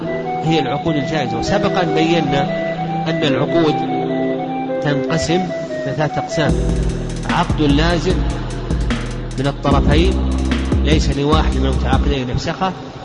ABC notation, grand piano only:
X:1
M:4/4
L:1/8
Q:1/4=149
K:Em
V:1 name="Grand piano"
[E,B,FG]8- | [E,B,FG]8 | [C,CEG]8- | [C,CEG]8 |
[E,B,FG]8- | [E,B,FG]8 | [C,CEG]8- | [C,CEG]8 |]